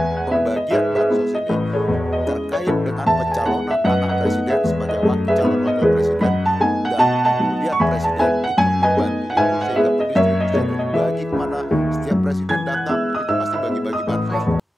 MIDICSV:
0, 0, Header, 1, 2, 480
1, 0, Start_track
1, 0, Key_signature, 4, "major"
1, 0, Tempo, 393185
1, 1818, Time_signature, 4, 2, 24, 8
1, 17820, End_track
2, 0, Start_track
2, 0, Title_t, "Upright piano"
2, 0, Program_c, 0, 0
2, 0, Note_on_c, 0, 40, 66
2, 0, Note_on_c, 0, 71, 60
2, 0, Note_on_c, 0, 76, 58
2, 0, Note_on_c, 0, 80, 82
2, 116, Control_c, 0, 64, 127
2, 177, Note_off_c, 0, 76, 0
2, 179, Note_off_c, 0, 71, 0
2, 191, Note_off_c, 0, 80, 0
2, 205, Note_on_c, 0, 78, 56
2, 296, Note_off_c, 0, 40, 0
2, 377, Note_on_c, 0, 56, 37
2, 378, Note_off_c, 0, 78, 0
2, 382, Note_on_c, 0, 59, 44
2, 385, Note_on_c, 0, 76, 77
2, 388, Control_c, 0, 64, 0
2, 394, Note_on_c, 0, 64, 41
2, 400, Note_on_c, 0, 71, 55
2, 401, Note_on_c, 0, 68, 54
2, 641, Note_off_c, 0, 56, 0
2, 644, Note_off_c, 0, 59, 0
2, 654, Note_off_c, 0, 64, 0
2, 670, Note_off_c, 0, 68, 0
2, 670, Note_off_c, 0, 71, 0
2, 683, Note_off_c, 0, 76, 0
2, 686, Note_on_c, 0, 75, 68
2, 859, Note_off_c, 0, 75, 0
2, 861, Note_on_c, 0, 76, 72
2, 868, Note_on_c, 0, 44, 70
2, 881, Note_on_c, 0, 71, 61
2, 888, Note_on_c, 0, 68, 60
2, 1081, Control_c, 0, 64, 127
2, 1150, Note_off_c, 0, 76, 0
2, 1151, Note_off_c, 0, 71, 0
2, 1155, Note_off_c, 0, 68, 0
2, 1168, Note_on_c, 0, 76, 72
2, 1178, Note_on_c, 0, 68, 57
2, 1181, Note_on_c, 0, 71, 54
2, 1272, Note_off_c, 0, 44, 0
2, 1340, Note_on_c, 0, 56, 40
2, 1345, Note_on_c, 0, 59, 39
2, 1348, Note_on_c, 0, 64, 40
2, 1354, Control_c, 0, 64, 0
2, 1604, Note_off_c, 0, 56, 0
2, 1607, Note_off_c, 0, 59, 0
2, 1610, Note_off_c, 0, 64, 0
2, 1617, Note_off_c, 0, 68, 0
2, 1618, Note_off_c, 0, 71, 0
2, 1644, Note_on_c, 0, 75, 72
2, 1645, Note_off_c, 0, 76, 0
2, 1820, Note_on_c, 0, 45, 63
2, 1822, Note_on_c, 0, 33, 62
2, 2051, Control_c, 0, 64, 127
2, 2116, Note_on_c, 0, 73, 54
2, 2124, Note_off_c, 0, 75, 0
2, 2129, Note_on_c, 0, 69, 47
2, 2132, Note_on_c, 0, 68, 47
2, 2205, Note_off_c, 0, 33, 0
2, 2205, Note_off_c, 0, 45, 0
2, 2292, Note_on_c, 0, 40, 66
2, 2296, Note_on_c, 0, 28, 55
2, 2317, Control_c, 0, 64, 0
2, 2573, Note_off_c, 0, 69, 0
2, 2575, Note_off_c, 0, 68, 0
2, 2595, Note_on_c, 0, 75, 74
2, 2600, Note_off_c, 0, 73, 0
2, 2680, Note_off_c, 0, 40, 0
2, 2682, Note_off_c, 0, 28, 0
2, 2765, Note_on_c, 0, 56, 42
2, 2766, Note_on_c, 0, 64, 40
2, 2771, Note_on_c, 0, 61, 47
2, 3034, Note_off_c, 0, 56, 0
2, 3035, Note_off_c, 0, 64, 0
2, 3038, Note_off_c, 0, 61, 0
2, 3080, Note_off_c, 0, 75, 0
2, 3086, Note_on_c, 0, 73, 76
2, 3259, Note_on_c, 0, 33, 57
2, 3261, Note_on_c, 0, 45, 60
2, 3262, Note_on_c, 0, 69, 66
2, 3263, Note_off_c, 0, 73, 0
2, 3276, Note_on_c, 0, 61, 47
2, 3276, Note_on_c, 0, 64, 49
2, 3645, Note_off_c, 0, 33, 0
2, 3646, Note_off_c, 0, 45, 0
2, 3716, Note_off_c, 0, 61, 0
2, 3716, Note_off_c, 0, 64, 0
2, 3734, Note_on_c, 0, 40, 59
2, 3742, Note_off_c, 0, 69, 0
2, 3742, Note_on_c, 0, 81, 88
2, 3748, Note_on_c, 0, 76, 56
2, 3965, Control_c, 0, 64, 127
2, 4027, Note_off_c, 0, 76, 0
2, 4045, Note_off_c, 0, 81, 0
2, 4046, Note_on_c, 0, 80, 52
2, 4146, Note_off_c, 0, 40, 0
2, 4220, Note_on_c, 0, 78, 78
2, 4221, Note_on_c, 0, 59, 45
2, 4223, Note_off_c, 0, 80, 0
2, 4223, Note_on_c, 0, 56, 40
2, 4235, Note_on_c, 0, 64, 44
2, 4238, Control_c, 0, 64, 0
2, 4486, Note_off_c, 0, 59, 0
2, 4488, Note_off_c, 0, 56, 0
2, 4496, Note_off_c, 0, 64, 0
2, 4524, Note_on_c, 0, 76, 77
2, 4525, Note_off_c, 0, 78, 0
2, 4692, Note_on_c, 0, 42, 72
2, 4698, Note_on_c, 0, 78, 84
2, 4703, Note_off_c, 0, 76, 0
2, 4707, Note_on_c, 0, 75, 64
2, 4717, Note_on_c, 0, 71, 65
2, 4945, Control_c, 0, 64, 127
2, 4977, Note_off_c, 0, 78, 0
2, 4987, Note_off_c, 0, 75, 0
2, 4993, Note_off_c, 0, 71, 0
2, 4995, Note_on_c, 0, 78, 82
2, 5014, Note_on_c, 0, 71, 57
2, 5018, Note_on_c, 0, 75, 59
2, 5105, Note_off_c, 0, 42, 0
2, 5183, Note_on_c, 0, 57, 46
2, 5189, Note_on_c, 0, 59, 38
2, 5193, Note_on_c, 0, 63, 44
2, 5196, Control_c, 0, 64, 0
2, 5447, Note_off_c, 0, 57, 0
2, 5451, Note_off_c, 0, 59, 0
2, 5455, Note_off_c, 0, 63, 0
2, 5457, Note_off_c, 0, 71, 0
2, 5459, Note_off_c, 0, 75, 0
2, 5481, Note_off_c, 0, 78, 0
2, 5490, Note_on_c, 0, 76, 72
2, 5511, Note_on_c, 0, 68, 55
2, 5512, Note_on_c, 0, 71, 53
2, 5664, Note_on_c, 0, 40, 61
2, 5683, Note_on_c, 0, 56, 66
2, 5880, Control_c, 0, 64, 127
2, 5946, Note_off_c, 0, 68, 0
2, 5947, Note_off_c, 0, 71, 0
2, 5966, Note_on_c, 0, 75, 70
2, 5969, Note_off_c, 0, 76, 0
2, 6048, Note_off_c, 0, 40, 0
2, 6060, Note_off_c, 0, 56, 0
2, 6138, Note_on_c, 0, 42, 67
2, 6157, Control_c, 0, 64, 0
2, 6164, Note_on_c, 0, 57, 61
2, 6445, Note_on_c, 0, 76, 81
2, 6447, Note_off_c, 0, 75, 0
2, 6455, Note_on_c, 0, 68, 56
2, 6461, Note_on_c, 0, 71, 60
2, 6524, Note_off_c, 0, 42, 0
2, 6540, Note_off_c, 0, 57, 0
2, 6613, Note_on_c, 0, 44, 66
2, 6646, Note_on_c, 0, 59, 71
2, 6898, Note_off_c, 0, 68, 0
2, 6901, Note_off_c, 0, 71, 0
2, 6924, Note_on_c, 0, 75, 78
2, 6926, Note_off_c, 0, 76, 0
2, 7002, Note_off_c, 0, 44, 0
2, 7022, Note_off_c, 0, 59, 0
2, 7040, Note_off_c, 0, 75, 0
2, 7041, Note_on_c, 0, 70, 54
2, 7099, Note_on_c, 0, 40, 64
2, 7104, Note_off_c, 0, 70, 0
2, 7104, Note_on_c, 0, 71, 67
2, 7115, Note_on_c, 0, 64, 57
2, 7121, Note_on_c, 0, 68, 57
2, 7128, Note_on_c, 0, 56, 64
2, 7485, Note_off_c, 0, 40, 0
2, 7503, Note_off_c, 0, 56, 0
2, 7557, Note_off_c, 0, 64, 0
2, 7560, Note_off_c, 0, 68, 0
2, 7579, Note_on_c, 0, 83, 81
2, 7581, Note_on_c, 0, 42, 70
2, 7585, Note_off_c, 0, 71, 0
2, 7594, Note_on_c, 0, 75, 62
2, 7602, Note_on_c, 0, 78, 66
2, 7826, Control_c, 0, 64, 127
2, 7871, Note_off_c, 0, 75, 0
2, 7875, Note_off_c, 0, 78, 0
2, 7881, Note_on_c, 0, 81, 80
2, 7884, Note_off_c, 0, 83, 0
2, 7990, Note_off_c, 0, 42, 0
2, 8061, Note_off_c, 0, 81, 0
2, 8061, Note_on_c, 0, 57, 45
2, 8068, Note_on_c, 0, 80, 85
2, 8074, Note_on_c, 0, 59, 43
2, 8077, Control_c, 0, 64, 0
2, 8081, Note_on_c, 0, 63, 57
2, 8326, Note_off_c, 0, 57, 0
2, 8336, Note_off_c, 0, 59, 0
2, 8341, Note_off_c, 0, 63, 0
2, 8362, Note_on_c, 0, 78, 84
2, 8369, Note_off_c, 0, 80, 0
2, 8525, Note_on_c, 0, 47, 82
2, 8526, Note_off_c, 0, 78, 0
2, 8534, Note_on_c, 0, 81, 99
2, 8545, Note_on_c, 0, 78, 75
2, 8550, Note_on_c, 0, 75, 76
2, 8783, Control_c, 0, 64, 127
2, 8826, Note_off_c, 0, 78, 0
2, 8829, Note_off_c, 0, 75, 0
2, 8831, Note_off_c, 0, 81, 0
2, 8849, Note_on_c, 0, 81, 88
2, 8859, Note_on_c, 0, 75, 64
2, 8866, Note_on_c, 0, 78, 67
2, 8941, Note_off_c, 0, 47, 0
2, 9026, Note_on_c, 0, 54, 43
2, 9029, Note_on_c, 0, 59, 43
2, 9035, Control_c, 0, 64, 0
2, 9041, Note_on_c, 0, 63, 46
2, 9290, Note_off_c, 0, 54, 0
2, 9292, Note_off_c, 0, 59, 0
2, 9300, Note_off_c, 0, 63, 0
2, 9382, Note_off_c, 0, 75, 0
2, 9386, Note_off_c, 0, 78, 0
2, 9417, Note_off_c, 0, 81, 0
2, 9430, Note_on_c, 0, 85, 87
2, 9511, Note_off_c, 0, 85, 0
2, 9517, Note_on_c, 0, 40, 74
2, 9520, Note_on_c, 0, 83, 78
2, 9534, Note_on_c, 0, 76, 59
2, 9536, Note_on_c, 0, 80, 64
2, 9734, Control_c, 0, 64, 127
2, 9802, Note_off_c, 0, 76, 0
2, 9802, Note_off_c, 0, 80, 0
2, 9812, Note_on_c, 0, 81, 68
2, 9814, Note_off_c, 0, 83, 0
2, 9919, Note_off_c, 0, 40, 0
2, 9987, Note_off_c, 0, 81, 0
2, 9995, Note_on_c, 0, 56, 44
2, 10000, Note_on_c, 0, 59, 45
2, 10002, Control_c, 0, 64, 0
2, 10002, Note_on_c, 0, 80, 81
2, 10014, Note_on_c, 0, 64, 48
2, 10014, Note_on_c, 0, 76, 73
2, 10017, Note_on_c, 0, 71, 72
2, 10256, Note_off_c, 0, 56, 0
2, 10259, Note_off_c, 0, 59, 0
2, 10270, Note_off_c, 0, 64, 0
2, 10281, Note_off_c, 0, 76, 0
2, 10283, Note_off_c, 0, 71, 0
2, 10295, Note_off_c, 0, 80, 0
2, 10300, Note_on_c, 0, 78, 83
2, 10468, Note_on_c, 0, 42, 76
2, 10470, Note_off_c, 0, 78, 0
2, 10473, Note_on_c, 0, 80, 104
2, 10703, Control_c, 0, 64, 127
2, 10759, Note_off_c, 0, 80, 0
2, 10777, Note_on_c, 0, 80, 90
2, 10790, Note_on_c, 0, 75, 75
2, 10792, Note_on_c, 0, 71, 66
2, 10874, Note_off_c, 0, 42, 0
2, 10950, Note_on_c, 0, 57, 42
2, 10953, Note_on_c, 0, 59, 38
2, 10956, Control_c, 0, 64, 0
2, 10959, Note_on_c, 0, 63, 47
2, 11211, Note_off_c, 0, 57, 0
2, 11214, Note_off_c, 0, 59, 0
2, 11219, Note_off_c, 0, 63, 0
2, 11307, Note_off_c, 0, 75, 0
2, 11308, Note_off_c, 0, 71, 0
2, 11339, Note_off_c, 0, 80, 0
2, 11353, Note_on_c, 0, 78, 77
2, 11432, Note_off_c, 0, 78, 0
2, 11436, Note_on_c, 0, 44, 76
2, 11438, Note_on_c, 0, 80, 90
2, 11453, Note_on_c, 0, 71, 64
2, 11453, Note_on_c, 0, 76, 66
2, 11655, Control_c, 0, 64, 127
2, 11720, Note_off_c, 0, 71, 0
2, 11720, Note_off_c, 0, 76, 0
2, 11732, Note_off_c, 0, 80, 0
2, 11734, Note_on_c, 0, 78, 78
2, 11838, Note_off_c, 0, 44, 0
2, 11907, Note_off_c, 0, 78, 0
2, 11914, Note_on_c, 0, 76, 81
2, 11918, Note_on_c, 0, 56, 42
2, 11919, Control_c, 0, 64, 0
2, 11921, Note_on_c, 0, 59, 45
2, 11925, Note_on_c, 0, 64, 49
2, 11935, Note_on_c, 0, 68, 62
2, 11937, Note_on_c, 0, 71, 58
2, 12177, Note_off_c, 0, 56, 0
2, 12180, Note_off_c, 0, 59, 0
2, 12182, Note_off_c, 0, 64, 0
2, 12200, Note_off_c, 0, 68, 0
2, 12202, Note_off_c, 0, 71, 0
2, 12210, Note_off_c, 0, 76, 0
2, 12212, Note_on_c, 0, 75, 77
2, 12385, Note_off_c, 0, 75, 0
2, 12396, Note_on_c, 0, 42, 80
2, 12398, Note_on_c, 0, 58, 39
2, 12401, Note_on_c, 0, 61, 51
2, 12401, Note_on_c, 0, 76, 91
2, 12408, Note_on_c, 0, 70, 67
2, 12409, Note_on_c, 0, 73, 75
2, 12412, Note_on_c, 0, 66, 42
2, 12604, Control_c, 0, 64, 127
2, 12657, Note_off_c, 0, 58, 0
2, 12659, Note_off_c, 0, 61, 0
2, 12667, Note_off_c, 0, 66, 0
2, 12676, Note_off_c, 0, 70, 0
2, 12677, Note_off_c, 0, 73, 0
2, 12693, Note_off_c, 0, 76, 0
2, 12702, Note_on_c, 0, 75, 80
2, 12797, Note_off_c, 0, 42, 0
2, 12863, Note_on_c, 0, 57, 41
2, 12866, Note_on_c, 0, 47, 68
2, 12866, Note_on_c, 0, 73, 70
2, 12870, Note_off_c, 0, 75, 0
2, 12874, Note_on_c, 0, 59, 38
2, 12876, Control_c, 0, 64, 0
2, 12880, Note_on_c, 0, 66, 37
2, 13094, Control_c, 0, 64, 127
2, 13126, Note_off_c, 0, 57, 0
2, 13134, Note_off_c, 0, 59, 0
2, 13138, Note_off_c, 0, 66, 0
2, 13165, Note_off_c, 0, 73, 0
2, 13172, Note_on_c, 0, 75, 69
2, 13271, Note_off_c, 0, 47, 0
2, 13342, Note_on_c, 0, 52, 67
2, 13344, Note_off_c, 0, 75, 0
2, 13352, Note_on_c, 0, 76, 71
2, 13355, Control_c, 0, 64, 0
2, 13364, Note_on_c, 0, 68, 52
2, 13367, Note_on_c, 0, 71, 50
2, 13568, Control_c, 0, 64, 127
2, 13748, Note_off_c, 0, 52, 0
2, 13823, Note_on_c, 0, 37, 59
2, 13825, Note_on_c, 0, 49, 60
2, 13837, Control_c, 0, 64, 0
2, 14180, Note_off_c, 0, 37, 0
2, 14182, Note_off_c, 0, 49, 0
2, 14294, Note_on_c, 0, 39, 65
2, 14296, Note_on_c, 0, 51, 66
2, 14654, Note_off_c, 0, 39, 0
2, 14656, Note_off_c, 0, 51, 0
2, 14740, Note_off_c, 0, 68, 0
2, 14741, Note_off_c, 0, 71, 0
2, 14779, Note_on_c, 0, 54, 59
2, 14782, Note_off_c, 0, 76, 0
2, 14782, Note_on_c, 0, 42, 56
2, 15137, Note_off_c, 0, 54, 0
2, 15139, Note_off_c, 0, 42, 0
2, 15246, Note_on_c, 0, 52, 61
2, 15248, Note_on_c, 0, 92, 74
2, 15266, Note_on_c, 0, 80, 53
2, 15486, Control_c, 0, 64, 127
2, 15542, Note_off_c, 0, 80, 0
2, 15553, Note_off_c, 0, 92, 0
2, 15553, Note_on_c, 0, 90, 59
2, 15571, Note_on_c, 0, 78, 47
2, 15657, Note_off_c, 0, 52, 0
2, 15729, Note_off_c, 0, 78, 0
2, 15732, Note_off_c, 0, 90, 0
2, 15735, Note_on_c, 0, 88, 66
2, 15737, Note_on_c, 0, 56, 39
2, 15737, Note_on_c, 0, 59, 39
2, 15743, Control_c, 0, 64, 0
2, 15745, Note_on_c, 0, 76, 47
2, 15748, Note_on_c, 0, 64, 41
2, 16000, Note_off_c, 0, 56, 0
2, 16000, Note_off_c, 0, 59, 0
2, 16008, Note_off_c, 0, 64, 0
2, 16021, Note_off_c, 0, 76, 0
2, 16037, Note_off_c, 0, 88, 0
2, 16048, Note_on_c, 0, 87, 69
2, 16065, Note_on_c, 0, 75, 53
2, 16216, Note_off_c, 0, 75, 0
2, 16216, Note_on_c, 0, 44, 63
2, 16219, Note_off_c, 0, 87, 0
2, 16220, Note_on_c, 0, 88, 78
2, 16238, Note_on_c, 0, 76, 58
2, 16454, Control_c, 0, 64, 127
2, 16507, Note_off_c, 0, 76, 0
2, 16507, Note_off_c, 0, 88, 0
2, 16526, Note_on_c, 0, 88, 62
2, 16541, Note_on_c, 0, 76, 54
2, 16544, Note_on_c, 0, 83, 55
2, 16622, Note_off_c, 0, 44, 0
2, 16703, Control_c, 0, 64, 0
2, 16705, Note_on_c, 0, 56, 33
2, 16715, Note_on_c, 0, 59, 34
2, 16725, Note_on_c, 0, 64, 42
2, 16965, Note_off_c, 0, 56, 0
2, 16972, Note_off_c, 0, 59, 0
2, 16974, Note_off_c, 0, 76, 0
2, 16976, Note_off_c, 0, 83, 0
2, 16979, Note_off_c, 0, 64, 0
2, 16999, Note_off_c, 0, 88, 0
2, 17004, Note_on_c, 0, 87, 64
2, 17021, Note_on_c, 0, 75, 51
2, 17181, Note_on_c, 0, 33, 55
2, 17186, Note_on_c, 0, 45, 54
2, 17406, Control_c, 0, 64, 127
2, 17453, Note_off_c, 0, 75, 0
2, 17478, Note_off_c, 0, 87, 0
2, 17482, Note_on_c, 0, 85, 52
2, 17497, Note_on_c, 0, 81, 43
2, 17499, Note_on_c, 0, 73, 44
2, 17559, Note_off_c, 0, 33, 0
2, 17563, Note_off_c, 0, 45, 0
2, 17654, Note_on_c, 0, 28, 54
2, 17661, Note_on_c, 0, 40, 59
2, 17664, Control_c, 0, 64, 0
2, 17820, Note_off_c, 0, 28, 0
2, 17820, Note_off_c, 0, 40, 0
2, 17820, Note_off_c, 0, 73, 0
2, 17820, Note_off_c, 0, 81, 0
2, 17820, Note_off_c, 0, 85, 0
2, 17820, End_track
0, 0, End_of_file